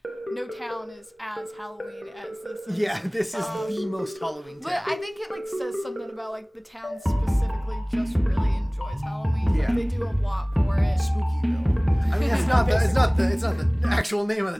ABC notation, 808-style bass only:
X:1
M:4/4
L:1/16
Q:1/4=137
K:Gm
V:1 name="808-style bass" clef=bass
z16 | z16 | z16 | z16 |
G,,,2 G,,,8 G,,,2 G,,,4- | G,,, D,3 D,,2 G,,,4 G,,2 G,,,4 | D,,2 D,,8 D,,2 D,,4- | D,,2 D,,2 D,,2 D,,3 E,,3 D,,4 |]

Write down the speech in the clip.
no town is as Halloween as this is. yeah, this is Um, the most Halloween. But. I think it like says something about like the town specifically just really enjoys Halloween. Yeah. Like they do a lot for it. Spookyville. I mean, it's not the it's not the it's not the actual name of the